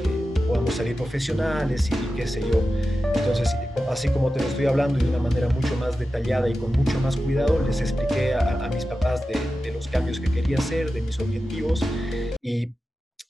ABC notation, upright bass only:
X:1
M:4/4
L:1/8
Q:"Swing 16ths" 1/4=97
K:Dm
V:1 name="Upright bass" clef=bass
D,,2 A,,,2 G,,,2 _G,,,2 | F,,,2 G,,, A,,,2 z ^C,,2 | D,,2 C,,2 G,,,2 _G,,,2 | F,,,2 G,,, A,,,2 z ^C,,2 |
D,,2 C,,2 G,,,2 _G,,,2 |]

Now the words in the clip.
podamos salir profesionales y, qué sé yo. Entonces, así como te lo estoy hablando y de una manera mucho más detallada y con mucho más cuidado, les expliqué a, mis papás de, los cambios que quería hacer, de mis objetivos y